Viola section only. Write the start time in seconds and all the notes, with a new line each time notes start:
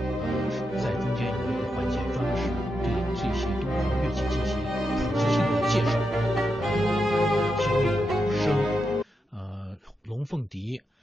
0.09 D#4 G4
0.21 D#4 G4
0.33 D#4 G4
0.45 D#4 G4
0.58 D#4 G4
0.71 G4 B4
0.83 G4 B4
0.96 G4 B4
1.09 G4 B4
1.21 G4 B4
1.33 G4 B4
1.46 G4 B4
1.58 G4 B4
1.69 G4 B4
1.82 G4 B4
1.94 G4 B4
2.06 G4 B4
2.19 F4 G4
2.31 F4 G4
2.43 F4 G4
2.56 F4 G4
2.68 F4 G4
2.80 F4 G4
2.93 F4 G4
3.06 F4 G4
3.18 F4 G4
3.32 F4 G4
3.43 F4 G4
3.55 F4 G4
3.67 D#4 G4
3.79 D#4 G4
3.91 D#4 G4
4.03 D#4 G4
4.16 D#4 G4
4.27 D#4 G4
4.39 D#4 G4
4.53 D#4 G4
4.64 D#4 G4
4.76 D#4 G4
4.89 D#4 G4
5.01 D#4 G4
5.13 D4 A#4
5.25 G4
5.38 D4 A#4
5.50 G4
5.63 D4 A#4
5.75 G4
5.88 D4 A#4
6.00 G4
6.13 D4 A#4
6.24 G4
6.36 D4 A#4
6.48 G4
6.61 F4 C5
6.74 G#4
6.86 F4 C5
6.98 G#4
7.10 F4 C5
7.23 G#4
7.36 F4 C5
7.48 G#4
7.60 F4 C5
7.73 G#4
7.85 F4 C5
7.97 G#4
8.10 G#4 C5